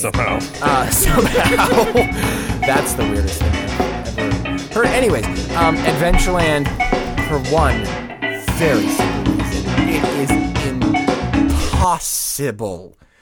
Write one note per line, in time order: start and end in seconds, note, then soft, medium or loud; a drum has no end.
0.14 0.34 B1 loud
0.14 muted clean electric guitar stroke soft
0.14 kick loud
0.14 closed hi-hat medium
0.27 0.39 C#4 medium
0.27 0.39 F#4 medium
0.27 0.40 A4 medium
0.27 0.40 D#5 medium
0.40 muted clean electric guitar stroke soft
0.40 closed hi-hat medium
0.54 0.59 A1 soft
0.54 muted clean electric guitar stroke soft
0.54 closed hi-hat soft
0.65 0.87 A1 medium
0.65 0.84 C#4 medium
0.65 0.84 F#4 medium
0.65 0.84 A4 medium
0.65 0.85 D#5 medium
0.65 snare loud
0.80 closed hi-hat soft
0.92 muted clean electric guitar stroke soft
0.92 kick medium
0.92 closed hi-hat medium
1.06 1.16 B1 medium
1.06 1.20 C#4 soft
1.06 1.20 F#4 soft
1.06 1.19 A4 medium
1.06 1.19 D#5 soft
1.06 kick medium
1.06 closed hi-hat soft
1.19 1.39 B1 loud
1.19 closed hi-hat medium
1.32 muted clean electric guitar stroke soft
1.32 snare soft
1.32 closed hi-hat soft
1.45 1.63 C#4 medium
1.45 1.58 F#4 medium
1.45 1.58 A4 medium
1.45 1.58 F#5 medium
1.45 kick medium
1.45 closed hi-hat medium
1.58 1.68 A1 medium
1.58 muted clean electric guitar stroke soft
1.58 closed hi-hat medium
1.70 muted clean electric guitar stroke soft
1.70 snare loud
1.85 muted clean electric guitar stroke soft
1.97 2.08 B1 medium
1.97 2.15 C#4 medium
1.97 2.10 F#4 medium
1.97 2.09 A4 medium
1.97 2.09 F#5 medium
1.97 kick medium
1.97 closed hi-hat medium
2.10 2.20 A#1 medium
2.10 muted clean electric guitar stroke soft
2.10 closed hi-hat soft
2.22 2.34 B1 loud
2.22 2.40 C#4 medium
2.22 2.36 F#4 medium
2.22 2.36 A4 medium
2.22 2.35 D#5 medium
2.22 kick loud
2.22 closed hi-hat medium
2.36 muted clean electric guitar stroke soft
2.36 closed hi-hat soft
2.49 2.60 A1 medium
2.49 muted clean electric guitar stroke soft
2.49 kick medium
2.49 closed hi-hat medium
2.62 2.74 C#4 medium
2.62 2.74 F#4 medium
2.62 2.75 A4 medium
2.62 2.75 F#5 medium
2.62 closed hi-hat medium
2.75 2.81 B1 soft
2.75 muted clean electric guitar stroke soft
2.75 snare loud
2.89 2.98 B1 medium
2.89 closed hi-hat soft
3.00 3.15 C#4 medium
3.00 3.15 F#4 medium
3.00 3.15 A4 medium
3.00 3.14 D#5 medium
3.00 kick medium
3.00 closed hi-hat medium
3.15 3.24 D2 medium
3.15 muted clean electric guitar stroke soft
3.15 closed hi-hat soft
3.27 3.33 D#2 soft
3.27 muted clean electric guitar stroke soft
3.27 closed hi-hat medium
3.41 3.50 D#2 medium
3.41 kick medium
3.41 snare soft
3.53 3.67 C#4 medium
3.53 3.67 F#4 medium
3.53 3.66 A4 medium
3.53 3.66 D#5 medium
3.53 closed hi-hat medium
3.67 3.77 B1 medium
3.67 muted clean electric guitar stroke soft
3.67 snare soft
3.67 closed hi-hat soft
3.79 3.99 A1 loud
3.79 muted clean electric guitar stroke soft
3.79 snare loud
3.93 muted clean electric guitar stroke soft
4.05 4.16 B1 medium
4.05 closed hi-hat medium
4.18 4.30 C#4 medium
4.18 4.30 F#4 medium
4.18 4.31 A4 medium
4.18 4.31 D#5 medium
4.18 closed hi-hat soft
4.31 4.51 B1 medium
4.31 muted clean electric guitar stroke soft
4.31 kick loud
4.31 closed hi-hat medium
4.45 4.56 C#4 medium
4.45 4.57 F#4 medium
4.45 4.57 A4 medium
4.45 4.58 D#5 medium
4.57 muted clean electric guitar stroke soft
4.57 closed hi-hat medium
4.71 4.76 A1 soft
4.71 muted clean electric guitar stroke medium
4.71 closed hi-hat soft
4.83 5.04 A1 medium
4.83 5.01 C#4 medium
4.83 5.01 F#4 medium
4.83 5.02 A4 medium
4.83 5.02 D#5 medium
4.83 snare loud
4.98 closed hi-hat soft
5.09 muted clean electric guitar stroke soft
5.09 kick medium
5.09 closed hi-hat medium
5.23 5.33 B1 medium
5.23 5.36 C#4 soft
5.23 5.36 F#4 soft
5.23 5.36 A4 soft
5.23 5.36 D#5 medium
5.23 kick medium
5.23 closed hi-hat soft
5.36 5.56 B1 medium
5.36 closed hi-hat medium
5.49 muted clean electric guitar stroke soft
5.49 snare soft
5.49 closed hi-hat soft
5.60 5.79 C#4 medium
5.60 5.75 F#4 medium
5.60 5.74 A4 medium
5.60 5.75 F#5 medium
5.60 kick medium
5.60 closed hi-hat medium
5.75 5.85 A1 medium
5.75 muted clean electric guitar stroke soft
5.75 snare soft
5.75 closed hi-hat soft
5.87 muted clean electric guitar stroke soft
5.87 snare medium
6.01 muted clean electric guitar stroke soft
6.13 6.24 B1 medium
6.13 6.31 C#4 medium
6.13 6.28 F#4 medium
6.13 6.28 A4 medium
6.13 6.28 F#5 medium
6.13 kick medium
6.13 open hi-hat medium
6.28 6.37 G#1 medium
6.28 muted clean electric guitar stroke soft
6.28 closed hi-hat soft
6.39 6.50 A1 medium
6.39 6.58 D4 medium
6.39 6.55 G4 medium
6.39 6.54 B4 medium
6.39 6.53 E5 medium
6.39 kick loud
6.39 closed hi-hat medium
6.54 muted clean electric guitar stroke soft
6.54 closed hi-hat soft
6.66 6.77 G1 medium
6.66 muted clean electric guitar stroke soft
6.66 kick loud
6.66 closed hi-hat medium
6.80 6.91 D4 medium
6.80 6.92 G4 medium
6.80 6.92 B4 medium
6.80 6.92 F#5 medium
6.80 closed hi-hat medium
6.92 6.97 A1 soft
6.92 muted clean electric guitar stroke soft
6.92 snare loud
7.06 7.15 A1 medium
7.06 closed hi-hat soft
7.17 7.32 D4 medium
7.17 7.32 G4 medium
7.17 7.31 B4 medium
7.17 7.30 E5 medium
7.17 kick medium
7.17 closed hi-hat medium
7.32 7.41 B1 medium
7.32 muted clean electric guitar stroke soft
7.32 closed hi-hat soft
7.44 muted clean electric guitar stroke soft
7.44 closed hi-hat medium
7.57 7.67 D2 medium
7.57 kick medium
7.57 snare soft
7.57 closed hi-hat soft
7.70 7.80 B1 medium
7.70 7.84 D4 medium
7.70 7.84 G4 medium
7.70 7.83 B4 medium
7.70 7.83 E5 medium
7.70 kick medium
7.70 closed hi-hat medium
7.84 7.93 A1 medium
7.84 muted clean electric guitar stroke soft
7.84 snare soft
7.84 closed hi-hat medium
7.96 muted clean electric guitar stroke soft
8.10 muted clean electric guitar stroke soft
8.22 8.40 D4 medium
8.22 8.37 G4 medium
8.22 8.36 B4 medium
8.22 8.35 E5 medium
8.37 muted clean electric guitar stroke soft
8.48 8.68 B1 loud
8.48 8.60 B2 medium
8.48 8.60 F#3 medium
8.48 muted clean electric guitar stroke soft
8.48 kick loud
8.48 crash loud
8.61 8.73 C#4 medium
8.61 8.73 F#4 medium
8.61 8.73 A4 medium
8.61 8.74 D#5 medium
8.61 closed hi-hat soft
8.74 8.86 A3 loud
8.74 8.86 C#4 medium
8.74 8.86 D#4 loud
8.74 muted clean electric guitar stroke soft
8.74 closed hi-hat medium
8.87 8.92 A1 soft
8.87 8.93 C#4 soft
8.87 8.93 D#4 soft
8.87 muted clean electric guitar stroke medium
8.87 closed hi-hat medium
8.99 9.20 A1 loud
8.99 9.17 C#4 medium
8.99 9.05 C#4 soft
8.99 9.06 D#4 soft
8.99 9.18 F#4 medium
8.99 9.18 A4 medium
8.99 9.18 D#5 loud
8.99 snare loud
8.99 tambourine loud
9.13 9.24 B2 medium
9.13 9.24 F#3 medium
9.13 closed hi-hat soft
9.26 9.38 A3 medium
9.26 9.38 C#4 medium
9.26 9.38 D#4 medium
9.26 muted clean electric guitar stroke soft
9.26 kick medium
9.26 closed hi-hat medium
9.39 9.49 B1 medium
9.39 9.53 C#4 soft
9.39 9.53 F#4 soft
9.39 9.52 A4 soft
9.39 9.52 D#5 medium
9.39 kick medium
9.39 closed hi-hat soft
9.52 9.72 B1 loud
9.52 9.57 C#4 soft
9.52 9.57 D#4 soft
9.52 closed hi-hat medium
9.65 9.76 B2 medium
9.65 9.76 F#3 medium
9.65 muted clean electric guitar stroke soft
9.65 snare soft
9.65 closed hi-hat soft
9.77 9.90 A3 medium
9.77 9.98 C#4 loud
9.77 9.90 C#4 medium
9.77 9.90 D#4 medium
9.77 9.91 F#4 medium
9.77 9.91 A4 medium
9.77 9.91 F#5 medium
9.77 kick medium
9.77 closed hi-hat medium
9.91 10.01 A1 medium
9.91 muted clean electric guitar stroke soft
9.91 snare soft
9.91 closed hi-hat medium
10.04 muted clean electric guitar stroke soft
10.04 snare loud
10.04 tambourine medium
10.17 muted clean electric guitar stroke soft
10.17 closed hi-hat soft
10.29 10.40 B1 medium
10.29 10.41 A3 medium
10.29 10.47 C#4 medium
10.29 10.42 C#4 medium
10.29 10.42 D#4 loud
10.29 10.43 F#4 medium
10.29 10.43 A4 medium
10.29 10.42 F#5 medium
10.29 kick loud
10.29 open hi-hat medium
10.43 10.53 A#1 loud
10.43 muted clean electric guitar stroke soft
10.43 closed hi-hat soft
10.55 10.66 B1 loud
10.55 10.68 B2 medium
10.55 10.68 F#3 medium
10.55 10.73 C#4 medium
10.55 10.68 F#4 medium
10.55 10.68 A4 medium
10.55 10.67 D#5 medium
10.55 kick loud
10.55 closed hi-hat loud
10.68 muted clean electric guitar stroke medium
10.81 10.92 A1 medium
10.81 10.93 A3 loud
10.81 10.93 C#4 medium
10.81 10.94 D#4 loud
10.81 muted clean electric guitar stroke soft
10.81 kick medium
10.81 closed hi-hat medium
10.94 11.06 C#4 medium
10.94 11.06 F#4 medium
10.94 11.07 A4 medium
10.94 11.07 F#5 medium
10.94 closed hi-hat medium
11.07 11.13 B1 soft
11.07 11.13 C#4 soft
11.07 11.13 D#4 soft
11.07 muted clean electric guitar stroke soft
11.07 snare loud
11.07 tambourine loud
11.21 11.31 B1 medium
11.21 11.32 B2 medium
11.21 11.32 F#3 medium
11.21 closed hi-hat soft
11.33 11.45 A3 medium
11.33 11.47 C#4 medium
11.33 11.45 C#4 medium
11.33 11.45 D#4 medium
11.33 11.47 F#4 medium
11.33 11.46 A4 medium
11.33 11.46 D#5 medium
11.33 kick medium
11.33 closed hi-hat medium
11.47 11.56 D2 medium
11.47 muted clean electric guitar stroke soft
11.47 closed hi-hat soft
11.58 11.65 D#2 soft
11.58 11.65 C#4 soft
11.58 11.65 D#4 soft
11.58 muted clean electric guitar stroke soft
11.58 closed hi-hat medium
11.73 11.83 D#2 medium
11.73 11.83 B2 medium
11.73 11.84 F#3 medium
11.73 kick loud
11.73 snare soft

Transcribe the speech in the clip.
Somehow. Uh, somehow, that's the weirdest thing I've ever heard. Anyways, um, Adventureland, for one very simple reason, it is impossible